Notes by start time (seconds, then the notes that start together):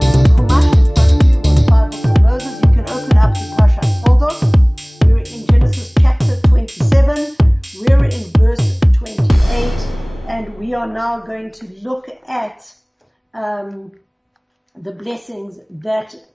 Already playing: D3 D4 F4 A4 A5
0.01 C2, open hi-hat, tambourine
0.14 C2, closed hi-hat, tambourine
0.25 kick, closed hi-hat, tambourine
0.38 closed hi-hat, mid tom
0.49 D2, open hi-hat, tambourine
0.61 closed hi-hat, tambourine
0.72 kick, closed hi-hat, tambourine
0.85 closed hi-hat
0.96 D2, mid tom, open hi-hat, tambourine
1.09 closed hi-hat, tambourine
1.20 kick, closed hi-hat, tambourine
1.33 closed hi-hat
1.44 D2, open hi-hat, tambourine
1.56 closed hi-hat, mid tom, tambourine
1.68 G5, kick
1.92 open hi-hat
2.04 mid tom
2.16 kick
2.40 open hi-hat
2.63 kick, mid tom
2.87 open hi-hat
3.11 kick
3.23 mid tom
3.35 open hi-hat
3.59 kick
3.82 mid tom, open hi-hat
4.06 kick
4.30 open hi-hat
4.42 mid tom
4.54 kick
4.78 open hi-hat
5.01 kick, mid tom
5.25 open hi-hat
5.49 kick
5.61 mid tom
5.73 open hi-hat
5.97 kick
6.21 mid tom, open hi-hat
6.44 kick
6.68 open hi-hat
6.80 mid tom
6.92 kick
7.16 open hi-hat
7.40 kick, mid tom
7.63 open hi-hat
7.87 kick
7.99 mid tom
8.11 open hi-hat
8.35 kick
8.59 mid tom, open hi-hat
8.82 kick
9.06 open hi-hat
9.18 mid tom
9.30 kick, crash, impact